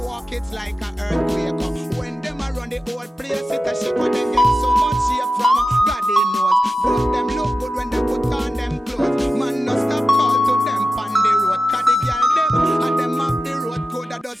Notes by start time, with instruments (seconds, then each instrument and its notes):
Already playing: felt piano F#2 A3 C#4 E4 G#4
1.10 felt piano E3 B3
1.15 felt piano D#4 E4
1.20 felt piano G#4
3.29 felt piano G#4 C#5
3.50 felt piano B4 E5
3.65 felt piano G#4 D#5
3.86 felt piano F#4 B4
3.96 felt piano B3 D#4
4.03 felt piano F#4 G#4
4.37 synth bell B5
5.44 synth bell D#6
6.16 synth bell C#6
6.52 synth bell B5
6.84 felt piano B3 D#4 F#4
6.89 felt piano G#4
7.91 felt piano A#3 D#4 F#4
7.96 felt piano B3 G#4
8.99 felt piano C#3 B3 D4 F4
9.03 felt piano G#4
9.67 felt piano A2 B3
9.72 felt piano C#4 E4
9.77 felt piano G#4
10.09 synth bell C#6
11.15 synth bell E6
11.87 synth bell E6
12.22 synth bell D#6
12.53 felt piano E3 B3
12.58 felt piano D#4 E4
12.63 felt piano F#4
12.70 felt piano G#4